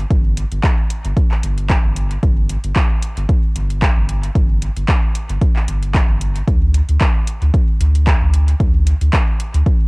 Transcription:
0.10 G1, kick, closed hi-hat
0.37 closed hi-hat
0.51 G1, closed hi-hat
0.64 kick, clap, closed hi-hat
0.90 closed hi-hat
1.05 G1, closed hi-hat
1.17 kick, closed hi-hat
1.31 clap
1.43 G1, closed hi-hat
1.58 closed hi-hat
1.70 kick, clap, closed hi-hat
1.84 G1
1.96 closed hi-hat
2.11 closed hi-hat
2.23 G1, kick, closed hi-hat
2.49 closed hi-hat
2.64 G1, closed hi-hat
2.76 kick, clap, closed hi-hat
3.03 closed hi-hat
3.17 G1, closed hi-hat
3.29 kick, closed hi-hat
3.56 G1, closed hi-hat
3.70 closed hi-hat
3.82 kick, clap, closed hi-hat
3.96 G1
4.09 closed hi-hat
4.23 closed hi-hat
4.35 G1, kick, closed hi-hat
4.62 closed hi-hat
4.76 G1, closed hi-hat
4.88 kick, clap, closed hi-hat
5.15 closed hi-hat
5.29 G1, closed hi-hat
5.41 kick, closed hi-hat
5.56 clap
5.68 G1, closed hi-hat
5.83 closed hi-hat
5.95 kick, clap, closed hi-hat
6.09 G1
6.21 closed hi-hat
6.36 closed hi-hat
6.48 D2, kick, closed hi-hat
6.74 closed hi-hat
6.89 D2, closed hi-hat
7.01 kick, clap, closed hi-hat
7.27 closed hi-hat
7.42 D2, closed hi-hat
7.54 kick, closed hi-hat
7.80 D2, closed hi-hat
7.95 closed hi-hat
8.07 kick, clap, closed hi-hat
8.21 D2
8.34 closed hi-hat
8.48 closed hi-hat
8.60 D2, kick, closed hi-hat
8.87 closed hi-hat
9.01 D2, closed hi-hat
9.13 kick, clap, closed hi-hat
9.40 closed hi-hat
9.54 D2, closed hi-hat
9.66 kick, closed hi-hat

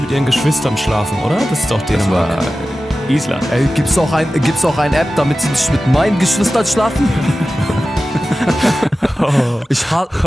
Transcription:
Already playing: D3 A3 D4 F#4
0.10 A1 A3 D4 F#4, open hi-hat
0.35 D2 D3 A3 D4 F#4 A5, snare, open hi-hat
0.61 A3 D4 F#4 B5, open hi-hat
0.78 A5
0.87 D2 D3 A3 D4 F#4 F#5, kick, open hi-hat
1.04 A5
1.12 D2 A3 D4 F#4, open hi-hat
1.17 F#5
1.31 E5
1.38 D2 D3 A3 D4 F#4, snare, open hi-hat
1.45 F#5
1.57 E5
1.63 A3 D4 F#4, kick, open hi-hat
1.70 D5
1.84 F#5
1.89 C#2 C#3 E3 A3 B3 E4, kick, open hi-hat
1.96 E5
2.03 snare
2.09 B4
2.14 C#2 A3 B3 E4, open hi-hat
2.21 A4
2.39 C#2 E3 A3 B3 E4, snare, open hi-hat
2.64 C#2 A3 B3 E4, open hi-hat
2.91 C#2 C#3 E3 A3 B3 E4, kick, open hi-hat
3.14 F#2 B3 E4, open hi-hat
3.18 A3
3.39 C#2 E3 A3 B3 E4, snare, open hi-hat
3.66 F#2 A3 B3 E4, kick, open hi-hat
3.90 E1 E2 B2 E3 G3 B3 E4, kick, open hi-hat
4.15 B1 E3 G3 B3 E4, open hi-hat
4.41 E1 E3 G3 B3 E4 A5, snare, open hi-hat
4.66 E3 G3 B3 E4 B5, open hi-hat
4.81 A5
4.91 E1 E2 B2 E3 G3 B3 E4, kick, open hi-hat
4.96 F#5
5.10 A5
5.17 E1 E3 G3 B3 E4, open hi-hat
5.23 F#5
5.35 E5
5.42 C#2 E3 G3 B3 E4, snare, open hi-hat
5.47 F#5
5.60 E5
5.67 E3 G3 B3 E4, kick, open hi-hat
5.72 D5
5.84 F#5
5.93 C2 C3 E3 G3 C4 E4, kick, open hi-hat
5.98 E5
6.13 B4
6.19 C2 G3 C4 E4, open hi-hat
6.25 C5
6.44 C2 E3 G3 C4 E4, snare, open hi-hat
6.70 C2 G3 C4 E4, open hi-hat
6.94 C2 C3 E3 G3 C4 E4, kick, open hi-hat
7.09 snare
7.19 E2 G3 C4 E4, open hi-hat
7.44 C2 E3 G3 C4 E4 B5, snare
7.60 C6
7.70 C2 G3 C4 E4 B5, mid tom
7.84 A5, floor tom
7.95 D2 D3 A3 D4 F#4 F#5, kick, open hi-hat, splash, shaker
8.11 A5, snare
8.21 A1 A3 D4 F#4 F#5, open hi-hat, shaker
8.46 D2 D3 A3 D4 F#4 A5, snare, open hi-hat, shaker
8.71 A3 D4 F#4, open hi-hat, shaker

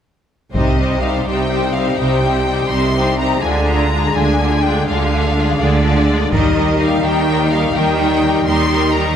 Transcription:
0.51 C2 C3 G3 C4 D#4 G4 C5 D#5, taiko
0.78 G3 D#4 G4 C5
1.00 G3 D#4 G4 C5 F5
1.26 C2 C3 G3 D#4 G4 C5 G5
1.51 G3 D#4 G4 C5
1.72 G3 D#4 F5
1.76 G4 C5
1.97 C2 C3 G3 D#4 G4 C5 G5
2.21 G3 D#4 G4 C5
2.46 G3 D#4 G4 C5
2.69 C2 C3 G3 D#4 G4 C5 C6
2.95 G3 D#4 G4 C5
3.17 G3 D#4 A#5
3.21 G4 C5
3.41 D2 D3 G#3 D4 F4 G#4 G#5
3.66 G#3 D4 F4 G#4 A#5
3.92 G#3 D4 F4 G#4
4.13 D2 D3 G#3 D4 F4 G#4 G#5
4.39 G#3 D4 F4 G#4
4.61 G#3 D4 F4 G#4 G5
4.86 D2 D3 G#3 D4 F4 G#4 F5
5.12 G#3 D4 F4 G#4
5.36 G#3 D4 F4 G#4
5.58 D2 D3 G#3 D4 F4 G#4 D5
5.83 G#3 D4 F4 G#4
6.07 G#3 D4 F4 G#4
6.30 D#2 D#3 G3 D#4 G4 A#4 D#5, taiko
6.55 G3 D#4 G4 A#4
6.79 G3 D#4 G4 A#4 F5
7.02 D#2 D#3 G3 D#4 G4 A#4 G5
7.27 G3 D#4 G4 A#4
7.50 G3 D#4 G4 A#4 F5
7.74 D#2 D#3 G3 D#4 G4 A#4 G5
7.99 G3 D#4 G4 A#4
8.23 G3 D#4 G4 A#4
8.45 D#2 D#3 G3 D#4 G4 A#4 C6
8.70 G3 D#4 G4 A#4
8.92 D#4 G4 A#4 A#5
8.96 G3

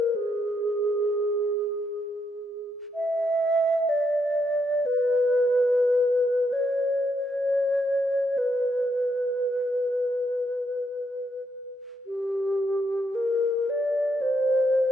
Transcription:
Already playing: A#4
0.16 G#4
2.95 E5
3.89 D5
4.86 B4
6.53 C#5
7.16 C#5
8.38 B4
12.07 G4
13.15 A#4
13.70 D5
14.22 C5

